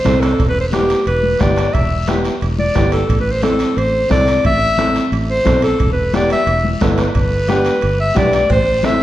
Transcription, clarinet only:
0.00 0.22 C5 medium
0.21 0.48 A4 medium
0.49 0.60 B4 medium
0.60 0.66 C5 medium
0.73 1.04 G4 medium
1.07 1.43 B4 medium
1.41 1.75 D5 medium
1.74 2.15 E5 medium
2.59 2.91 D5 medium
2.93 3.19 A4 medium
3.21 3.33 B4 medium
3.32 3.43 C5 medium
3.44 3.79 A4 medium
3.78 4.11 C5 medium
4.11 4.43 D5 medium
4.46 5.09 E5 loud
5.30 5.61 C5 loud
5.64 5.90 A4 medium
5.93 6.17 B4 medium
6.16 6.31 D5 medium
6.33 6.69 E5 loud
7.00 7.96 B4 medium
8.00 8.16 E5 loud
8.18 8.33 D5 medium
8.35 8.50 D5 medium
8.52 8.87 C5 medium
8.85 9.02 E5 loud

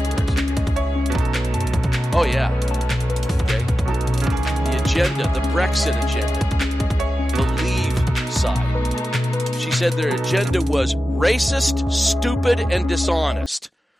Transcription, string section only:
0.00 1.12 C#3 medium
0.00 1.12 G#3 medium
0.00 7.34 C#4 medium
0.00 1.12 G#4 loud
1.15 4.24 A3 medium
1.15 4.24 B3 medium
4.27 7.35 C#3 medium
4.27 7.35 G#3 medium
4.27 7.35 G#4 loud
7.38 10.47 A3 medium
7.38 10.47 B3 medium
7.38 10.47 D#4 medium
10.50 13.46 C#3 medium
10.50 13.46 G#3 medium
10.50 13.46 C#4 medium
10.50 13.46 G#4 medium

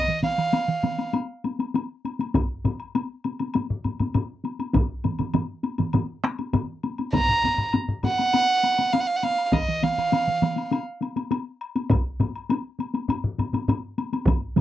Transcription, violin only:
0.00 0.21 D#5 medium
0.23 1.10 F5 medium
7.13 7.69 A#5 loud
8.06 8.94 F#5 loud
8.93 9.02 F5 medium
9.00 9.09 F#5 medium
9.07 9.17 F5 medium
9.16 9.25 F#5 medium
9.24 9.46 F5 medium
9.46 9.54 F5 medium
9.53 9.85 D#5 medium
9.83 10.72 F5 medium

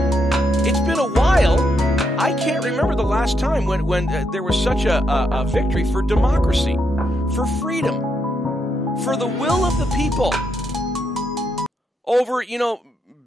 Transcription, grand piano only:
0.00 1.15 C#3 medium
0.00 1.16 B3 medium
0.00 1.16 E4 medium
0.00 1.17 C#5 loud
1.15 1.62 C#3 loud
1.15 1.62 B3 medium
1.15 1.63 E4 medium
1.15 1.63 C#5 loud
1.78 2.40 C#3 medium
1.78 2.40 B3 medium
1.78 2.41 E4 medium
1.78 2.41 C#5 medium
2.82 3.05 G#3 medium
2.82 3.06 G#4 medium
2.82 3.06 B4 medium
2.82 3.06 D#5 loud
3.13 3.75 G#3 medium
3.13 3.76 G#4 medium
3.13 3.76 B4 medium
3.13 3.76 D#5 medium
4.48 4.95 G#3 loud
4.48 4.96 G#4 medium
4.48 4.96 B4 medium
4.48 4.96 D#5 loud
5.11 5.73 G#3 medium
5.11 5.74 G#4 medium
5.11 5.74 B4 medium
5.11 5.74 D#5 medium
6.15 6.39 C#3 medium
6.15 6.39 B3 medium
6.15 6.39 E4 medium
6.15 6.40 C#5 loud
6.46 7.09 C#3 medium
6.46 7.09 B3 medium
6.46 7.09 E4 medium
6.46 7.10 C#5 medium
7.82 8.29 C#3 loud
7.82 8.29 B3 medium
7.82 8.29 E4 medium
7.82 8.30 C#5 loud
8.44 9.07 C#3 medium
8.44 9.07 B3 medium
8.44 9.07 E4 medium
8.44 9.08 C#5 medium

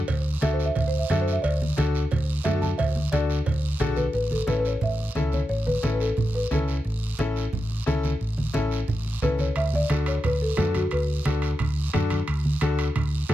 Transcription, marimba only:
0.43 0.53 E5 medium
0.53 0.65 C5 medium
0.66 0.76 E5 medium
0.78 0.88 E5 medium
0.87 0.98 C5 medium
0.99 1.10 E5 medium
1.11 1.22 E5 loud
1.21 1.32 C5 medium
1.33 1.44 E5 medium
1.42 1.76 D5 loud
2.44 2.61 E5 loud
2.62 2.78 A5 medium
2.78 3.11 E5 loud
3.12 3.78 D5 loud
3.80 3.96 G#4 medium
3.96 4.13 B4 medium
4.14 4.22 B4 medium
4.32 4.47 A4 medium
4.49 4.50 B4 medium
4.54 4.57 C#5 medium
4.59 4.66 B4 medium
4.67 4.82 C#5 medium
4.83 5.30 E5 loud
5.34 5.41 C#5 medium
5.49 5.67 C#5 loud
5.67 5.92 B4 medium
5.93 6.00 B4 medium
6.01 6.32 A4 medium
6.35 6.50 B4 medium
6.52 6.75 A4 medium
9.23 9.38 B4 loud
9.40 9.56 C#5 medium
9.57 9.64 E5 loud
9.75 10.09 D5 loud
10.08 10.23 C#5 loud
10.25 10.40 B4 medium
10.42 10.57 A4 medium
10.58 10.66 A4 medium
10.75 10.93 F#4 medium
10.92 12.07 B4 medium

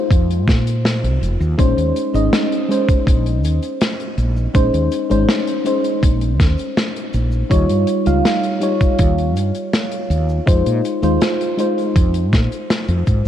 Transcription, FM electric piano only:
0.00 1.58 G#3 medium
0.00 1.59 D#4 medium
0.00 1.60 F4 medium
0.00 1.59 C5 medium
1.58 2.09 G#3 medium
1.58 2.10 C#4 medium
1.58 2.10 D#4 medium
1.58 2.10 C5 medium
2.14 2.65 G#3 medium
2.14 2.65 C#4 medium
2.14 2.66 D#4 medium
2.14 2.66 D#5 medium
2.68 4.50 G#3 medium
2.68 4.50 C#4 medium
2.68 4.51 D#4 medium
2.68 4.51 C5 medium
4.54 4.82 G#3 medium
4.54 4.82 C#4 medium
4.54 4.83 D#4 medium
4.54 4.83 C5 medium
5.10 5.61 G#3 medium
5.10 5.61 C#4 medium
5.10 5.62 D#4 medium
5.10 5.62 C5 medium
5.64 7.46 G#3 medium
5.64 7.46 C#4 medium
5.64 7.47 D#4 medium
5.64 7.47 C5 medium
7.50 8.02 G3 medium
7.50 8.02 D#4 medium
7.50 8.02 F4 medium
7.50 8.02 C#5 medium
8.05 8.57 G3 medium
8.05 8.57 D#4 medium
8.05 8.58 F4 medium
8.05 8.58 F5 medium
8.60 10.42 G3 medium
8.60 10.42 D#4 medium
8.60 10.43 F4 medium
8.60 10.43 C#5 medium
10.46 10.75 G#3 medium
10.46 10.75 D#4 medium
10.46 10.75 F4 medium
10.46 10.75 C5 medium
11.02 11.54 G#3 medium
11.02 11.54 D#4 medium
11.02 11.54 F4 medium
11.02 11.54 C5 medium
11.57 13.27 G#3 medium
11.57 13.27 D#4 medium
11.57 13.27 F4 medium
11.57 13.27 C5 medium

